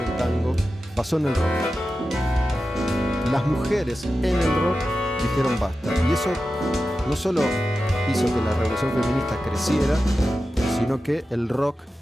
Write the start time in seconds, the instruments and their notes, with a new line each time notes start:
Already playing: upright bass F#2, saxophone section A3 E4 F#4 C5
0.06 upright piano F#3 A3 C4 D4 E4, kick, ride
0.19 upright bass E2, kick, ride
0.58 upright bass G2, kick, hi-hat pedal, ride
0.83 ride
0.97 upright bass F#2, kick, ride
1.24 saxophone section G3 C4 E4 B4
1.35 upright bass E2, upright piano F#3 A3 C4 D4 E4, saxophone section A3 E4 F#4 C5, kick, hi-hat pedal, ride
1.60 saxophone section G3 C4 E4 B4, snare, ride
1.73 upright bass D2, saxophone section F#3 C4 E4 A4, kick, ride
1.99 upright piano F#3 A3 C4 D4 E4
2.09 upright bass B1, saxophone section A3 E4 F#4 B4 C5, kick, snare, hi-hat pedal, ride
2.36 kick, ride
2.49 upright bass A1, saxophone section G3 C#4 E4 B4, kick, ride
2.75 upright piano G3 A3 B3 C#4 E4, snare
2.88 upright bass G1, kick, hi-hat pedal, ride
3.13 ride
3.26 upright bass B1, kick, ride
3.52 upright piano G3 A3 B3 C#4 E4
3.64 upright bass C#2, kick, hi-hat pedal, ride
3.90 ride
4.03 upright bass B1, upright piano F#3 A3 B3 C#4 D4, kick, ride
4.28 saxophone section A3 D4 F#4 C#5, snare
4.41 upright bass F#1, upright piano F#3 A3 B3 C#4 E4, saxophone section B3 F#4 A4 D5, kick, hi-hat pedal, ride
4.69 saxophone section A3 D4 F#4 B4
4.80 upright bass A1, saxophone section B3 F#4 A4 C#5, kick, ride
5.19 upright bass B1, kick, hi-hat pedal, ride
5.32 snare
5.44 saxophone section A3 D4 F#4 B4, muted upright bass stroke, snare, ride
5.57 upright bass D2, kick, ride
5.82 upright piano F#3 A3 B3 C#4 D4, saxophone section A3 D4 F#4 C#5, snare
5.95 upright bass E2, saxophone section B3 F#4 A4 D5, kick, hi-hat pedal, ride
6.21 saxophone section A3 D4 F#4 B4, muted upright bass stroke, ride
6.35 upright bass D2, saxophone section F#3 B3 D4 A4, kick, ride
6.60 upright piano F#3 A3 B3 C#4 E4, snare
6.74 upright bass F#2, kick, hi-hat pedal, ride
6.99 saxophone section D3 A3 B3 F#4, kick, ride
7.12 upright bass E2, kick, ride
7.37 upright piano F#3 G#3 B3 D4 E4, saxophone section G#3 D4 F#4 B4, snare, ride
7.50 upright bass G#2, hi-hat pedal
7.76 saxophone section A3 D4 F#4 C#5, ride
7.89 upright bass F#2, saxophone section G#3 D4 F#4 B4, kick, ride
8.13 saxophone section D3 G#3 B3 F#4, upright piano F#3 G#3 B3 D4 F#4, snare
8.27 upright bass E2, saxophone section F#3 B3 D4 G#4, kick, hi-hat pedal, ride
8.51 saxophone section A3 D4 F#4 C#5, ride
8.65 upright bass A1, saxophone section G3 C#4 E4 B4, kick, ride
8.90 upright piano G3 A3 B3 C#4 E4, saxophone section G3 C#4 E4 A4
9.03 upright bass C#2, kick, hi-hat pedal, ride
9.28 saxophone section F#3 B3 D4 G#4, ride
9.41 upright bass E2
9.54 snare
9.67 upright piano F#3 G#3 B3 D4 E4, snare
9.79 upright bass B1, snare, hi-hat pedal
9.93 snare
10.05 snare
10.18 upright bass A1, saxophone section C#3 G3 B3 E4, upright piano G3 A3 B3 C#4 E4, kick, snare
10.57 upright bass A1, saxophone section C#3 G3 B3 E4, upright piano G3 A3 B3 C#4 E4, kick, snare, crash